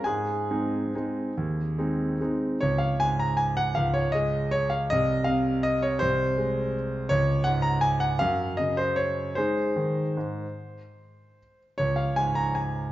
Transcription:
X:1
M:3/4
L:1/8
Q:1/4=155
K:Db
V:1 name="Grand piano"
[Aa]6- | [Aa]4 z2 | d f a b a g | f d e2 d f |
e2 f2 e d | c6 | d2 g b a g | f2 e c d2 |
c6- | c4- c z | d f a b a2 |]
V:2 name="Grand piano" clef=bass
A,,2 [A,CE]2 [A,CE]2 | E,,2 [A,CE]2 [A,CE]2 | D,,2 A,,4 | D,,2 A,4 |
C,,2 C,4 | C,,2 A,4 | D,,2 A,,4 | G,,2 D,4 |
[A,EA]2 E,2 A,,2 | z6 | D,,2 A,,4 |]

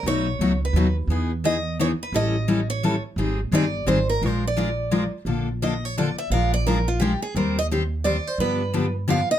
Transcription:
X:1
M:3/4
L:1/16
Q:"Swing" 1/4=172
K:Bbmix
V:1 name="Steel-string acoustic guitar"
_d6 =B4 z2 | z4 ^d4 _d2 =B2 | e6 ^c4 z2 | z4 d4 c2 B2 |
c2 d8 z2 | [K:Bb] z4 e2 _d2 =d2 =e2 | f2 d2 B2 F2 G2 _A2 | B2 e2 z4 d2 c2 |
=B6 z2 f2 e2 |]
V:2 name="Steel-string acoustic guitar"
[=B,,^F,=A,^D^F]2 z2 [B,,F,A,DF] z3 [B,,F,A,DF] z3 | [=E,=B,^D^G]2 z2 [E,B,DG] z3 [E,B,DG] z3 | [=E,G,^C=E=A]2 z2 [E,G,CEA] z3 [E,G,CEA] z3 | [E,G,CEA]2 z2 [E,G,CEA] z3 [E,G,CEA] z3 |
[F,A,DFB]2 z2 [F,A,DFB] z3 [F,A,DFB] z3 | [K:Bb] [D,F,B,DA]2 z2 [D,F,B,DA] z3 [D,F,B,DA] z3 | [F,_A,DFB]2 z2 [F,A,DFB] z3 [F,A,DFB] z3 | [E,G,CGc]2 z2 [E,G,CGc] z3 [E,G,CGc] z3 |
[D,F,=B,DG]2 z2 [D,F,B,DG] z3 [D,F,B,DG] z3 |]
V:3 name="Upright bass" clef=bass
=B,,,4 _D,,4 ^D,,4 | =E,,12 | =A,,,12 | A,,,4 G,,,4 A,,,4 |
B,,,12 | [K:Bb] B,,,12 | B,,,12 | E,,12 |
G,,12 |]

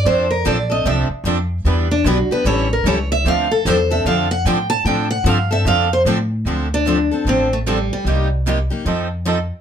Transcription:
X:1
M:4/4
L:1/8
Q:"Swing" 1/4=150
K:Dm
V:1 name="Steel-string acoustic guitar"
c B d _e =e z3 | z D ^F =B ^c _B c e | f A c e f ^f g a | g ^f =f e f c z2 |
z D2 z C A, G, G,- | G, z6 z |]
V:2 name="Steel-string acoustic guitar"
[F,CDA] z [F,CDA] [CDA] [F,CDA] z [F,CDA] z | [E,=B,DG] z [E,B,DG] [B,DG] [E,G,^CEA] z [E,G,CEA] z | [D,F,CDA] z [D,F,CDA] [CDA] [D,F,CDA] z [D,F,CDA] z | [D,F,CDA] z [D,F,CDA] [CDA] [D,F,CDA] z [D,F,CDA] z |
[D,F,CDA] z [D,F,CDA] [CDA] [D,F,CDA] z [D,F,CDA] z | [C,G,B,_EG] z [C,G,B,EG] [B,EG] [F,CEA] z [F,CEA] z |]
V:3 name="Steel-string acoustic guitar"
[F,CDA] z [F,CDA] z [F,CDA] z [F,CDA] z | [E,G,DE=B] z [E,G,DEB] z [E,G,^CEA] z [E,G,CEA] z | [D,F,CDA] z [D,F,CDA] z [D,F,CDA] z [D,F,CDA] z | [D,F,CDA] z [D,F,CDA] z [D,F,CDA] z [D,F,CDA] z |
[D,F,CDA] z [D,F,CDA] z [D,F,CDA] z [D,F,CDA] z | [C,G,B,_EG] z [C,G,B,EG] z [F,CEA] z [F,CEA] z |]
V:4 name="Upright bass" clef=bass
F,,2 B,,,2 C,, z F,,2 | E,,2 =B,,, z A,,,2 ^C,,2 | D,,2 E,,2 F,,2 A,,2 | A,,2 G,,2 F,,2 A,,2 |
D,,4 A,,,4 | C,,4 F,,4 |]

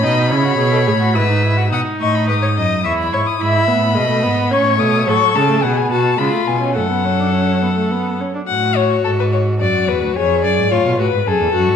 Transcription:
X:1
M:3/4
L:1/16
Q:1/4=107
K:Bdor
V:1 name="Violin"
b8 e'4 | ^d'2 c' b d'4 c' b c' d' | b8 c'2 ^d'2 | [K:F#m] c'2 a2 f g a2 b2 g2 |
f8- f2 z2 | f2 c2 A B c2 d2 B2 | c2 d2 c2 B2 A4 |]
V:2 name="Violin"
^d2 c6 B4 | f2 ^d2 B c d2 e2 c2 | e4 ^d4 c4 | [K:F#m] A4 G2 F2 ^E4 |
A8- A2 z2 | F8 F4 | G4 ^E2 F2 G2 F2 |]
V:3 name="Viola"
^D2 E F G A G F E D E F | ^D8 E4 | E2 B,2 G, A, B,2 C2 A,2 | [K:F#m] F,2 G, A, B,4 G, A, B, C |
A, B, C D C2 B, A, B,2 C D | z12 | z12 |]
V:4 name="Cello" clef=bass
B,,2 C,2 B,,2 A,,2 G,,4 | B,,2 A,,2 G,,2 F,,2 E,,2 G,,2 | G,,2 A,,2 B,,2 G,,2 A,,2 B,,2 | [K:F#m] A,,2 C,2 B,,2 B,,2 C,2 B,,2 |
F,,8- F,,2 z2 | A,,4 G,,4 F,,2 E,, D,, | ^E,,2 F,, G,, A,, B,, A,, G,, F,, =E,, F,, G,, |]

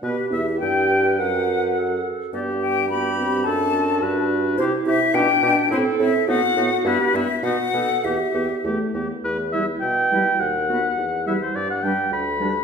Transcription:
X:1
M:2/4
L:1/16
Q:1/4=105
K:Em
V:1 name="Flute"
B2 e2 g4 | f6 z2 | d2 g2 b4 | a6 z2 |
c2 e2 g4 | c2 e2 f4 | B2 e2 f4 | e4 z4 |
z2 B z3 B z | z2 B z3 B z | z2 B z3 B z |]
V:2 name="Oboe"
B2 e2 g4 | f6 z2 | G4 G4 | A4 B4 |
G2 G2 G2 G2 | E2 E2 ^D2 D2 | E2 E2 ^D2 D2 | G2 G2 G2 G2 |
B2 e2 g4 | f6 e c | d f g2 b4 |]
V:3 name="Clarinet"
G4 E2 B2- | B4 A4 | G4 F2 G2 | A2 F6 |
E4 D4 | A4 F2 F2 | G2 z2 F2 A2 | G6 z2 |
z2 E z3 E z | z2 F z3 E z | z2 D z3 D z |]
V:4 name="French horn"
B,2 E2 G4 | F6 z2 | B,4 B,2 C2 | D4 D4 |
E2 E2 D2 D2 | C2 C2 B,2 B,2 | B,2 B,2 B,2 B,2 | B,2 B,2 A,2 B,2 |
z2 G, z3 G, z | z2 B, z3 G, z | z2 G, z3 G, z |]
V:5 name="Bassoon" clef=bass
B,,2 E,,2 G,,4 | F,,6 z2 | G,,8 | F,,4 G,,4 |
C,2 C,2 B,,2 B,,2 | A,,2 A,,2 A,,2 A,,2 | G,,2 G,,2 B,,2 B,,2 | E,,2 E,,2 E,,2 E,,2 |
E,,4 B,,4 | ^D,,4 E,,4 | G,,4 D,,4 |]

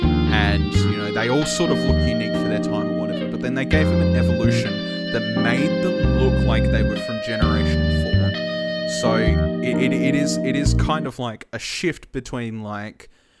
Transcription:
X:1
M:4/4
L:1/16
Q:"Swing 16ths" 1/4=65
K:Eb
V:1 name="Lead electric guitar"
F G2 A2 B e8 z2 | c4 d4 c6 e2 | d4 e8- e2 z2 |]
V:2 name="Tine electric piano"
[F,B,DEg]6- [F,B,DEg] [F,B,EG]3 [F,B,DEG] z4 z | [F,A,CEG]6- [F,A,CEG] [F,A,CEG]3 [F,A,CEG] z4 z | [F,B,EG]6- [F,B,EG] [F,B,EG]3 [F,B,DEB] z4 z |]
V:3 name="Fretless electric bass" clef=bass
E,,2 z G,, z4 E,, z6 z | F,,2 z B,, z6 C,,3 z3 | E,,2 z G,, z4 E,, z4 z B,,, z |]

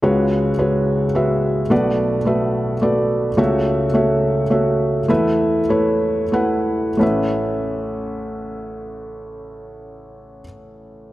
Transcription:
X:1
M:3/4
L:1/8
Q:1/4=101
K:A
V:1 name="Felt piano"
[G,FBc]2 [G,FBc]2 [G,FBe]2 | [A,FBd]2 [A,FBe]2 [A,FBd]2 | [A,Fce]2 [A,Fce]2 [A,Fce]2 | [A,EBe]2 [A,EBc]2 [A,EBf]2 |
[A,CBe]6- | [A,CBe]6 |]
V:2 name="Felt piano" clef=bass
[C,,C,]6 | [B,,,B,,]6 | [C,,C,]6 | [E,,E,]6 |
A,,,6- | A,,,6 |]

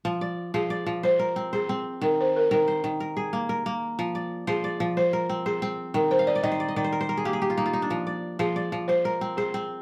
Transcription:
X:1
M:12/8
L:1/16
Q:3/8=122
K:Fdor
V:1 name="Balafon"
z6 A6 c6 A4 z2 | B2 c2 B2 B12 z6 | z6 A6 c6 A4 z2 | B2 c2 d2 e12 z6 |
z6 A6 c6 A4 z2 |]
V:2 name="Kora"
z2 d4 c2 d4 c2 B4 c6 | z6 B2 c4 B2 A4 B6 | z2 d4 c2 d4 c2 B4 c6 | z2 g f e d e c d e d c B c B A G A G F E F E D- |
D z d4 c2 d4 c2 B4 c6 |]
V:3 name="Kora" clef=bass
F,4 z2 F,4 F,4 z2 C4 C4 | E,4 z2 E,4 E,4 z2 B,4 B,4 | F,4 z2 F,4 F,4 z2 C4 C4 | E,4 z2 E,4 E,4 z2 B,4 B,4 |
F,4 z2 F,4 F,4 z2 C4 C4 |]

